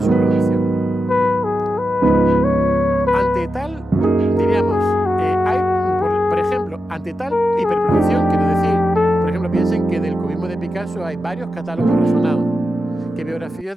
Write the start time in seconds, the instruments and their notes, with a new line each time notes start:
0.00 grand piano G#2 D#3
0.06 grand piano F#3 B3
0.11 grand piano B4
1.10 muted trumpet B4
1.44 muted trumpet G#4
1.78 muted trumpet B4
2.01 grand piano C#2 G#2 F3 B3 D#4 B4
2.44 muted trumpet C#5
3.07 muted trumpet B4
3.92 grand piano F#2 F#3
3.99 grand piano A#3 D#4
4.04 grand piano G#4
4.37 muted trumpet A#4
4.71 muted trumpet G#4
5.06 muted trumpet F#4
6.01 muted trumpet G#4
7.31 muted trumpet A#4
7.65 muted trumpet G#4
7.89 grand piano F2 F3 A3 D4
7.93 grand piano D#4 G4
8.00 muted trumpet G4
8.95 muted trumpet A4
9.53 grand piano G3 C4 D#4 F4 A4
11.78 grand piano A#2 F3
11.83 grand piano A3 C4
11.89 grand piano D4